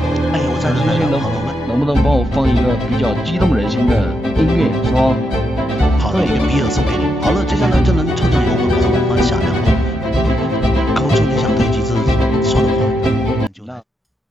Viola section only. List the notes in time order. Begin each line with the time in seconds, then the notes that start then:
0.05 D4
1.96 C4
2.33 C4
2.44 C4
2.56 C4
2.68 C4
2.80 C4
2.92 C4
3.04 C4
3.15 C4
3.40 C4
3.64 C4
3.76 C4
3.88 C4
4.24 C4
4.36 C4
4.48 C4
4.60 C4
4.73 C4
4.85 C4
4.97 C4
5.09 C4
5.33 C4
5.58 C4
5.69 C4
5.81 D4
6.18 D4
6.29 D4
6.41 D4
6.52 D4
6.65 D4
6.77 D4
6.89 D4
7.02 D4
7.26 D4
7.50 D4
7.62 D4
7.75 B3
8.11 B3
8.22 B3
8.34 B3
8.47 B3
8.59 B3
8.72 B3
8.83 B3
8.95 B3
9.19 B3
9.44 B3
9.55 B3
9.67 C4
10.03 C4
10.15 C4
10.28 C4
10.39 C4
10.51 C4
10.63 C4
10.76 C4
10.88 C4
11.12 C4
11.36 C4
11.47 C4
11.59 C4
11.96 C4
12.07 C4
12.20 C4
12.32 C4
12.44 C4
12.56 C4
12.68 C4
12.80 C4
13.04 C4
13.28 C4
13.39 C4